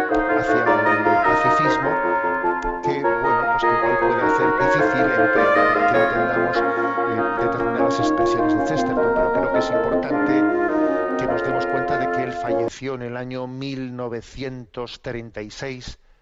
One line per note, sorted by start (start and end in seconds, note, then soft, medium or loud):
0.00 0.11 F#4 medium
0.09 0.19 A2 medium
0.09 0.18 D#4 medium
0.09 0.28 D#4 medium
0.09 0.65 C5 medium
0.09 0.17 F5 medium
0.29 0.38 A2 medium
0.29 0.37 D#4 medium
0.29 0.37 F4 medium
0.29 0.35 F5 medium
0.48 0.57 A2 medium
0.48 0.56 D#4 medium
0.48 0.65 F#4 medium
0.48 0.55 F5 medium
0.66 0.76 G#2 medium
0.66 0.75 F4 medium
0.66 1.25 F4 medium
0.66 0.75 D5 loud
0.66 0.73 A#5 medium
0.85 0.95 G#2 medium
0.85 0.94 F4 medium
0.85 0.94 D#5 loud
0.85 0.91 A#5 medium
1.04 1.14 G#2 medium
1.04 1.13 F4 medium
1.04 1.25 F5 loud
1.04 1.11 A#5 medium
1.23 1.33 F#2 medium
1.23 1.85 D#4 medium
1.23 1.34 D#4 medium
1.23 1.64 D#5 loud
1.23 1.31 A#5 medium
1.44 1.53 F#2 medium
1.44 1.53 D#4 medium
1.44 1.51 A#5 medium
1.64 1.73 F#2 medium
1.64 1.73 D#4 medium
1.64 1.73 C5 medium
1.64 1.71 A#5 medium
1.83 1.93 F2 medium
1.83 2.74 F4 medium
1.83 1.93 F4 medium
1.83 2.43 C#5 medium
1.83 1.91 A#5 medium
2.03 2.12 F2 medium
2.03 2.13 F4 soft
2.03 2.10 A#5 medium
2.23 2.32 F2 medium
2.23 2.33 F4 soft
2.23 2.29 A#5 soft
2.43 2.52 F2 medium
2.43 2.52 F4 soft
2.43 2.50 A5 medium
2.63 2.73 F2 medium
2.63 2.73 F4 soft
2.63 2.69 A5 soft
2.84 2.93 F2 medium
2.84 2.93 F4 soft
2.84 2.90 A5 soft
3.04 3.13 A#2 medium
3.04 3.13 F4 medium
3.04 3.59 A#4 medium
3.04 3.13 C#5 medium
3.04 3.10 A#5 medium
3.24 3.33 A#2 medium
3.24 3.33 F4 soft
3.24 3.42 D#5 medium
3.24 3.30 A#5 medium
3.43 3.52 A#2 medium
3.43 3.52 F4 soft
3.43 3.52 F5 medium
3.43 3.49 A#5 soft
3.62 3.72 A#2 medium
3.62 3.72 F4 medium
3.62 4.20 G#4 medium
3.62 3.81 D#5 loud
3.62 3.69 A#5 medium
3.82 3.91 A#2 medium
3.82 3.92 F4 medium
3.82 4.02 C#5 medium
3.82 3.89 A#5 medium
4.01 4.10 A#2 medium
4.01 4.11 F4 medium
4.01 4.21 C5 medium
4.01 4.08 A#5 medium
4.20 4.30 F#2 medium
4.20 4.30 D#4 medium
4.20 4.77 F#4 medium
4.20 4.39 A#4 medium
4.20 4.28 A#5 medium
4.39 4.48 F#2 medium
4.39 4.49 D#4 medium
4.39 4.60 A#4 medium
4.39 4.47 A#5 medium
4.59 4.68 F#2 medium
4.59 4.68 D#4 medium
4.59 4.79 C#5 loud
4.59 4.66 A#5 medium
4.78 4.87 A2 medium
4.78 4.87 D#4 medium
4.78 5.92 F4 medium
4.78 5.37 C5 loud
4.78 4.86 F5 medium
4.98 5.06 A2 medium
4.98 5.07 D#4 medium
4.98 5.05 F5 medium
5.16 5.25 A2 medium
5.16 5.25 D#4 medium
5.16 5.24 F5 medium
5.35 5.44 G#2 loud
5.35 5.44 A#3 medium
5.35 5.56 D5 loud
5.35 5.43 F5 medium
5.55 5.64 G#2 medium
5.55 5.64 A#3 medium
5.55 5.76 D#5 loud
5.55 5.63 F5 medium
5.74 5.84 G#2 medium
5.74 5.83 A#3 medium
5.74 5.93 F5 loud
5.74 5.81 F5 medium
5.94 6.04 F2 medium
5.94 6.04 A3 medium
5.94 6.57 F4 medium
5.94 6.03 C#5 loud
5.94 6.01 F5 medium
6.14 6.24 F2 medium
6.14 6.24 A3 medium
6.14 6.57 C5 medium
6.14 6.22 F5 medium
6.35 6.44 F2 medium
6.35 6.44 A3 medium
6.35 6.42 F5 medium
6.54 6.65 A#2 medium
6.54 6.64 C#4 medium
6.54 7.13 C#4 medium
6.54 7.17 A#4 medium
6.54 6.62 F5 medium
6.76 6.86 A#2 medium
6.76 6.85 C#4 medium
6.76 6.83 F5 medium
6.96 7.06 A#2 medium
6.96 7.06 C#4 soft
6.96 7.03 F5 soft
7.17 7.27 A#2 medium
7.17 7.26 C#4 soft
7.17 7.39 D#4 medium
7.17 7.24 F5 medium
7.37 7.47 A#2 medium
7.37 7.46 C#4 soft
7.37 7.58 C#4 medium
7.37 7.44 F5 soft
7.58 7.67 A#2 medium
7.58 7.78 A#3 medium
7.58 7.67 C#4 soft
7.58 7.66 F5 soft
7.78 7.87 A#2 soft
7.78 7.88 C#4 medium
7.78 7.87 F4 soft
7.78 8.40 C#5 soft
7.78 7.85 F5 soft
7.98 8.07 A#2 medium
7.98 8.17 D#4 medium
7.98 8.07 F4 soft
7.98 8.06 F5 soft
8.18 8.27 A#2 medium
8.18 8.37 F4 medium
8.18 8.27 F4 soft
8.18 8.25 F5 soft
8.38 8.47 A#2 medium
8.38 8.58 D#4 medium
8.38 8.46 F4 soft
8.38 8.96 C5 medium
8.38 8.44 F5 soft
8.57 8.66 A#2 medium
8.57 8.78 C#4 medium
8.57 8.67 F4 soft
8.57 8.65 F5 soft
8.76 8.86 A#2 medium
8.76 8.99 C4 medium
8.76 8.85 F4 soft
8.76 8.83 F5 soft
8.96 9.05 F#2 medium
8.96 9.16 A#3 medium
8.96 9.05 F#4 soft
8.96 9.56 A#4 medium
8.96 9.02 D#5 soft
9.15 9.24 F#2 medium
9.15 9.37 A#3 medium
9.15 9.24 F#4 soft
9.15 9.21 D#5 medium
9.34 9.44 F#2 medium
9.34 9.54 C#4 medium
9.34 9.43 F#4 soft
9.34 9.41 D#5 medium
9.53 9.62 A2 medium
9.53 9.74 C4 medium
9.53 9.62 F4 medium
9.53 9.94 A4 medium
9.53 9.60 D#5 medium
9.72 9.81 A2 medium
9.72 9.91 A#3 medium
9.72 9.81 F4 soft
9.72 9.78 D#5 medium
9.91 10.00 A2 medium
9.91 10.00 C4 medium
9.91 10.00 F4 soft
9.91 9.97 D#5 soft
10.10 10.65 G#2 medium
10.10 10.31 D4 medium
10.10 10.71 F4 medium
10.10 10.65 A#4 medium
10.10 10.44 F5 medium
10.30 10.51 D#4 medium
10.49 10.70 F4 medium
10.68 11.30 F#2 medium
10.68 10.90 D#4 medium
10.68 11.28 D#4 medium
10.68 11.27 A#4 medium
10.68 11.30 D#5 medium
10.88 11.07 C#4 medium
11.08 11.30 C4 medium
11.28 11.87 F2 medium
11.28 11.88 C#4 medium
11.28 12.16 F4 soft
11.28 11.87 A#4 soft
11.28 11.88 F5 soft
11.87 12.27 F2 soft
11.87 12.27 A4 soft
11.87 12.27 F5 soft
12.47 12.68 A#2 medium
12.47 12.68 C#4 medium
12.47 12.68 F4 medium
12.47 12.68 C#5 soft